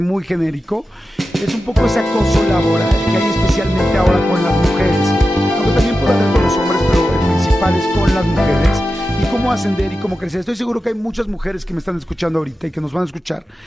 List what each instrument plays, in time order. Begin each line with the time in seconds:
1.19 snare
1.34 snare
1.48 snare
1.76 fingered electric bass A1, french horn section C3 E3 G3 A3 E4, grand piano A3 E4 G4 B4 C5, string section E4 E5, kick, closed hi-hat
2.06 open hi-hat
2.20 fingered electric bass C2
2.34 grand piano A3 E4 G4 B4 C5, kick, snare, closed hi-hat
2.49 fingered electric bass A1
2.62 fingered electric bass A2, open hi-hat
2.91 muted fingered electric bass stroke, kick, closed hi-hat
3.07 fingered electric bass A2
3.21 open hi-hat
3.36 fingered electric bass A1
3.49 kick, snare, closed hi-hat
3.64 fingered electric bass C2
3.78 fingered electric bass F1, grand piano A3 E4 G4 B4 C5, open hi-hat
3.94 fingered electric bass F#1
4.06 fingered electric bass G1, french horn section D3 F3 B3 F4, grand piano G3 D4 F4 A4 B4, string section G4 G5, kick, closed hi-hat
4.36 open hi-hat
4.50 fingered electric bass A1
4.63 grand piano G3 D4 F4 A4 B4, kick, snare, closed hi-hat
4.79 fingered electric bass G1
4.92 fingered electric bass G2, snare, open hi-hat
5.20 muted fingered electric bass stroke, kick, closed hi-hat
5.37 fingered electric bass G2
5.50 grand piano F5, open hi-hat
5.65 fingered electric bass A1
5.77 grand piano E5, kick, snare, closed hi-hat
5.94 fingered electric bass G1
6.06 fingered electric bass G2, grand piano G3 D4 F4 A4 D5, open hi-hat
6.34 fingered electric bass F1, french horn section C3 A3 E4, grand piano F3 C4 E4 G4 A4, string section B4 B5, kick, closed hi-hat
6.65 open hi-hat
6.80 fingered electric bass G1
6.91 grand piano F3 C4 E4 G4 A4, kick, snare, closed hi-hat
7.09 fingered electric bass F1
7.22 fingered electric bass F2, string section A4 A5, open hi-hat
7.50 muted fingered electric bass stroke, kick, closed hi-hat
7.65 fingered electric bass F2
7.79 open hi-hat
7.95 fingered electric bass G1
8.08 kick, snare, closed hi-hat
8.22 fingered electric bass A1
8.36 fingered electric bass G1, french horn section D3 G3 B3, grand piano G3 G4 B4 D5 E5, string section G4 G5, open hi-hat
8.51 fingered electric bass F#1
8.64 fingered electric bass G1, kick, closed hi-hat
8.94 open hi-hat
9.09 fingered electric bass A1
9.22 grand piano G3 G4 B4 D5 E5, kick, snare, closed hi-hat
9.38 fingered electric bass G1
9.51 fingered electric bass G2, open hi-hat
9.79 fingered electric bass G2, kick, closed hi-hat
10.09 fingered electric bass G1, open hi-hat
10.37 kick, snare, closed hi-hat
10.52 fingered electric bass A1
10.66 fingered electric bass F1, grand piano G3 G4 B4 D5 G5, open hi-hat
10.81 fingered electric bass F#1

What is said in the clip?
muy genérico, es un poco ese acoso laboral que hay especialmente ahora con las mujeres, aunque también puede haber con los hombres, pero el principal es con las mujeres, y cómo ascender y cómo crecer. Estoy seguro que hay muchas mujeres que me están escuchando ahorita y que nos van a escuchar